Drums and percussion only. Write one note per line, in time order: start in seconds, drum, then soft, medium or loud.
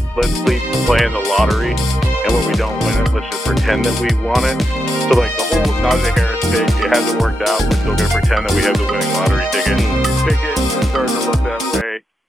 0.23 open hi-hat loud
0.35 closed hi-hat medium
0.47 kick loud
0.47 snare loud
0.47 closed hi-hat medium
0.73 open hi-hat loud
0.87 closed hi-hat medium
0.99 kick loud
0.99 closed hi-hat medium
0.99 high woodblock medium
1.25 open hi-hat loud
1.38 closed hi-hat medium
1.50 kick loud
1.50 snare loud
1.50 closed hi-hat medium
1.78 open hi-hat loud
1.90 closed hi-hat medium
2.03 kick loud
2.03 closed hi-hat medium
2.29 open hi-hat loud
2.42 closed hi-hat medium
2.54 kick loud
2.54 snare loud
2.54 closed hi-hat medium
2.81 open hi-hat loud
2.93 closed hi-hat medium
3.06 kick loud
3.06 closed hi-hat medium
3.06 high woodblock medium
3.32 open hi-hat medium
3.46 closed hi-hat medium
3.57 kick loud
3.57 snare loud
3.57 closed hi-hat medium
3.84 open hi-hat loud
3.97 closed hi-hat medium
4.09 kick loud
4.09 closed hi-hat medium
4.35 kick medium
4.35 open hi-hat loud
4.48 closed hi-hat medium
4.60 kick loud
4.60 snare loud
4.60 closed hi-hat medium
4.88 open hi-hat medium
5.01 closed hi-hat medium
5.13 kick loud
5.13 closed hi-hat medium
5.13 cabasa medium
5.39 open hi-hat loud
5.39 cabasa medium
5.52 closed hi-hat medium
5.52 cabasa medium
5.65 kick loud
5.65 snare loud
5.65 closed hi-hat medium
5.65 cabasa medium
5.91 open hi-hat loud
5.91 cabasa medium
5.91 high woodblock medium
6.04 closed hi-hat medium
6.04 cabasa medium
6.17 kick loud
6.17 closed hi-hat medium
6.17 cabasa soft
6.42 open hi-hat loud
6.42 cabasa medium
6.55 closed hi-hat medium
6.55 cabasa medium
6.68 kick loud
6.68 snare loud
6.68 closed hi-hat medium
6.68 cabasa medium
6.82 high woodblock medium
6.94 open hi-hat loud
6.94 cabasa medium
7.07 closed hi-hat medium
7.07 cabasa medium
7.20 kick loud
7.20 closed hi-hat medium
7.20 cabasa medium
7.46 open hi-hat loud
7.46 cabasa medium
7.59 closed hi-hat medium
7.59 cabasa medium
7.71 kick loud
7.71 snare loud
7.71 closed hi-hat medium
7.71 cabasa medium
7.98 open hi-hat loud
7.98 cabasa medium
8.10 closed hi-hat medium
8.10 cabasa medium
8.23 kick loud
8.23 closed hi-hat medium
8.23 cabasa soft
8.37 high woodblock medium
8.49 open hi-hat loud
8.49 cabasa medium
8.62 closed hi-hat medium
8.62 cabasa medium
8.75 kick loud
8.75 snare loud
8.75 closed hi-hat medium
8.75 cabasa medium
8.89 high woodblock medium
9.01 open hi-hat loud
9.01 cabasa medium
9.14 closed hi-hat medium
9.14 cabasa medium
9.26 kick loud
9.26 closed hi-hat medium
9.26 cabasa soft
9.53 open hi-hat loud
9.53 cabasa medium
9.66 closed hi-hat medium
9.66 cabasa medium
9.78 kick loud
9.78 snare loud
9.78 closed hi-hat medium
9.78 cabasa medium
10.04 open hi-hat loud
10.04 cabasa medium
10.04 high woodblock medium
10.17 closed hi-hat medium
10.17 cabasa medium
10.30 kick loud
10.30 closed hi-hat medium
10.30 cabasa soft
10.57 open hi-hat loud
10.57 cabasa medium
10.70 closed hi-hat medium
10.70 cabasa medium
10.82 kick loud
10.82 snare loud
10.82 closed hi-hat medium
10.82 cabasa medium
10.95 high woodblock medium
11.08 open hi-hat loud
11.08 cabasa medium
11.21 closed hi-hat medium
11.21 cabasa medium
11.33 kick loud
11.33 closed hi-hat medium
11.33 cabasa soft
11.60 open hi-hat loud
11.60 cabasa medium
11.73 closed hi-hat medium
11.73 cabasa medium